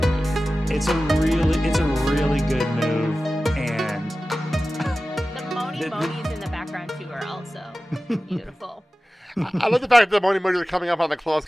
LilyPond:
<<
  \new Staff \with { instrumentName = "Synth pluck" } { \time 4/4 \key ees \minor \tempo 4 = 140 ces''8. aes'4~ aes'16 ces''8 ees''4. | ces''8. aes'4~ aes'16 ces''8 ees''4. | bes'8. ges'4~ ges'16 bes'8 ees''4. | bes'8. ges'4~ ges'16 bes'8 ees''4. |
bes'8. aes'4~ aes'16 bes'8 d''4. | bes'8. aes'4~ aes'16 bes'8 d''4. | }
  \new Staff \with { instrumentName = "String section" } { \clef bass \time 4/4 \key ees \minor << { <ees aes aes'>1~ | <ees aes aes'>1 | <ees ges ges'>1~ | <ees ges ges'>1 |
<d f f'>1~ | <d f f'>1 | } \\ { ces'1~ | ces'1 | bes1~ | bes1~ |
bes1~ | bes1 | } >> }
  \new Staff \with { instrumentName = "Synth keys" } { \clef bass \time 4/4 \key ees \minor ees8 aes8 ees4 ees8 ees'8 ees8 ees''8 | ees8 aes8 ees4 ees8 ees'8 ees8 ees''8 | ees8 ges8 ees4 ees8 ees'8 ees8 ees''8 | ees8 ges8 ees4 ees8 ees'8 ees8 ees''8 |
d8 f8 d4 d8 d'8 d8 d''8 | d8 f8 d4 d8 d'8 d8 d''8 | }
  \new Staff \with { instrumentName = "808-style bass" } { \clef bass \time 4/4 \key ees \minor aes,,2~ aes,,8 aes,,8. aes,,8. | aes,,2 r2 | r1 | r1 |
r1 | r1 | }
  \new DrumStaff \with { instrumentName = "Drums" } \drummode { \time 4/4 <hh bd>8 hho8 hh8 hh8 <hc hh>8 <hh bd>32 hh32 hh32 hh32 hh16 bd16 hh8 | <hh bd>8 hho8 hh8 hh16 hh16 r4 r4 | <hh bd>8 hh8 hh8 hh8 <hc hh>8 <hh bd>32 hh32 hh32 hh32 hh16 bd16 hh8 | <hh bd>8 hh8 hh8 hh8 <hc hh>8 <hh bd>32 hh32 hh32 hh32 <hh bd>8 hh8 |
r4 r4 r4 r4 | r4 r4 r4 r4 | }
>>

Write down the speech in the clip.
place. it's a really it's a really good move and The Moni The- the- Monis in the background too are also beautiful. I I love the fact that the Money Money are coming up on the closed